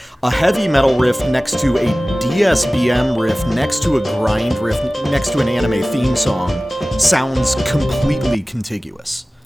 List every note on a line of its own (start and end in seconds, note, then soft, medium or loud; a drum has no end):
0.31 0.73 C3 medium
0.31 0.98 D4 soft
0.31 0.53 C5 medium
0.31 kick medium
0.54 2.06 G4 soft
0.54 0.76 D5 medium
0.54 snare medium
0.75 0.87 C5 medium
0.75 2.11 C5 soft
0.75 kick medium
0.87 0.98 D5 medium
0.87 snare medium
0.99 2.06 D4 medium
0.99 1.20 C5 medium
0.99 high conga medium
0.99 low conga medium
1.19 1.60 C3 medium
1.19 1.42 D5 medium
1.19 kick medium
1.19 snare medium
1.52 1.74 C5 medium
1.52 snare medium
1.52 high conga medium
1.63 1.86 D3 medium
1.63 kick medium
1.75 1.86 D5 medium
1.75 snare medium
1.86 2.08 E3 medium
1.86 2.07 C5 medium
1.86 snare medium
1.86 low conga medium
2.07 2.48 F3 medium
2.07 2.50 A3 medium
2.07 2.74 E4 soft
2.07 2.31 F4 soft
2.07 2.29 C5 medium
2.07 kick medium
2.11 2.51 A4 soft
2.30 3.82 F4 soft
2.30 muted clean electric guitar stroke medium
2.30 snare medium
2.51 2.91 A3 medium
2.51 3.84 A4 soft
2.51 2.63 C5 medium
2.51 kick medium
2.62 2.73 D5 medium
2.62 snare medium
2.73 3.82 E4 medium
2.73 2.95 C5 medium
2.73 high conga medium
2.73 low conga medium
2.95 3.36 C3 medium
2.95 3.17 D5 medium
2.95 kick medium
2.95 snare medium
3.18 3.28 C5 medium
3.28 3.50 C5 medium
3.28 snare medium
3.28 high conga medium
3.39 3.61 E3 medium
3.39 kick medium
3.50 snare medium
3.61 3.83 D3 medium
3.61 3.83 C5 medium
3.61 low conga medium
3.81 4.22 C3 medium
3.81 4.49 D4 soft
3.81 4.05 C5 medium
3.81 kick medium
3.81 shekere medium
4.05 5.37 G4 medium
4.05 4.27 D5 medium
4.05 snare medium
4.05 shekere medium
4.27 4.67 G3 medium
4.27 5.63 C5 medium
4.27 4.39 C5 medium
4.27 kick medium
4.27 shekere medium
4.37 4.50 D5 medium
4.37 snare medium
4.50 5.58 D4 soft
4.50 4.71 C5 medium
4.50 high conga medium
4.50 low conga medium
4.50 shekere medium
4.71 5.12 C3 medium
4.71 4.93 D5 medium
4.71 kick medium
4.71 snare medium
4.71 shekere medium
4.94 5.05 C5 medium
4.94 shekere medium
5.04 5.26 C5 medium
5.04 snare medium
5.04 high conga medium
5.15 5.56 G3 medium
5.15 kick medium
5.15 shekere medium
5.27 5.37 D5 medium
5.27 snare medium
5.37 5.58 G4 medium
5.37 5.58 C5 medium
5.37 snare medium
5.37 low conga medium
5.37 shekere medium
5.59 6.00 F3 medium
5.59 6.05 A3 soft
5.59 6.25 E4 medium
5.59 5.81 A4 medium
5.59 kick medium
5.59 snare soft
5.59 shekere medium
5.64 5.83 F4 soft
5.64 6.06 A4 medium
5.82 7.15 F4 medium
5.82 6.03 D5 medium
5.82 snare medium
5.82 shekere medium
6.03 7.37 A4 medium
6.03 6.14 C5 medium
6.03 muted steel-string acoustic guitar stroke medium
6.03 kick medium
6.03 snare soft
6.03 shekere medium
6.14 6.26 D5 medium
6.14 snare medium
6.26 7.33 E4 medium
6.26 6.47 C5 medium
6.26 high conga medium
6.26 low conga medium
6.26 shekere medium
6.47 6.87 C3 medium
6.47 6.69 D5 medium
6.47 kick medium
6.47 snare medium
6.47 high conga medium
6.47 shekere medium
6.70 6.80 C5 medium
6.70 shekere medium
6.81 7.02 C5 medium
6.81 snare medium
6.81 high conga medium
6.91 7.32 A3 medium
6.91 kick medium
6.91 shekere medium
7.03 7.14 D5 medium
7.03 snare medium
7.03 low conga medium
7.13 7.34 F4 soft
7.13 shekere medium
7.35 7.63 C2 medium
7.35 8.35 C3 medium
7.35 7.57 C5 medium
7.35 kick medium
7.35 snare soft
7.35 crash medium
7.35 shekere medium
7.57 8.24 G4 medium
7.57 7.79 D5 medium
7.57 snare medium
7.57 high conga medium
7.57 shekere medium
7.70 7.97 C2 medium
7.79 8.35 G3 medium
7.79 7.91 C5 medium
7.79 kick medium
7.79 shekere medium
7.90 8.02 D5 medium
7.90 snare medium
8.01 8.35 C3 medium
8.01 8.35 D4 medium
8.01 8.24 C5 medium
8.01 low conga medium
8.01 shekere medium
8.23 8.35 G4 medium
8.23 8.35 D5 medium
8.23 kick medium
8.23 snare medium
8.23 shekere medium